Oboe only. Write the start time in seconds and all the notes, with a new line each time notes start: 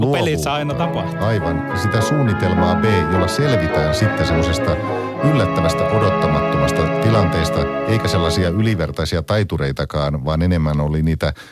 1.11 E4
1.69 G#4
2.27 F4
2.56 E4
3.43 D#4
4.02 E4
4.30 F#4
4.60 G#4
5.19 G#4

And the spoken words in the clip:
kuin pelissä aina tapahtuu. Aivan, sitä suunnitelmaa B, jolla selvitään sitten semmoisesta yllättävästä, odottamattomasta tilanteesta, eikä sellaisia ylivertaisia taitureitakaan, vaan enemmän oli niitä